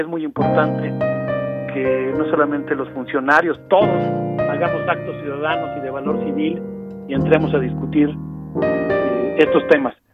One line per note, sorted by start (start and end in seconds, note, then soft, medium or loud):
0.37 3.77 C3 soft
0.37 3.78 G3 soft
0.41 3.80 A#3 soft
0.41 2.13 D#4 soft
0.41 0.99 D#5 medium
0.41 0.96 G5 medium
0.47 1.83 C5 soft
1.01 1.25 D#5 medium
1.28 1.81 D5 medium
1.85 2.09 C5 medium
2.12 3.77 D#4 soft
2.12 3.50 A#4 medium
3.80 7.17 A#2 soft
3.80 7.17 D3 soft
3.80 7.17 F3 soft
3.80 7.17 G#3 soft
3.80 6.07 B4 soft
3.80 4.64 D5 medium
3.80 4.35 F5 medium
4.38 4.62 D#5 medium
4.66 5.50 D5 medium
5.50 7.14 D5 soft
5.50 6.87 F5 medium
6.05 7.15 G3 soft
6.05 7.16 A#3 soft
6.05 7.17 F4 soft
6.05 7.18 B4 soft
7.14 9.90 D#2 soft
7.14 9.90 D#3 soft
7.14 9.90 G3 soft
7.14 9.90 C4 soft
7.19 9.90 F4 soft
8.55 9.90 F3 soft
8.55 9.90 A#3 soft
8.55 9.90 D4 soft
8.55 8.87 G4 soft
8.62 8.85 D#5 medium
8.89 9.90 G4 medium
8.89 9.47 D5 medium
9.46 9.90 C5 medium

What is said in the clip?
es muy importante que no solamente los funcionarios, todos hagamos actos ciudadanos y de valor civil y entremos a discutir eh, estos temas.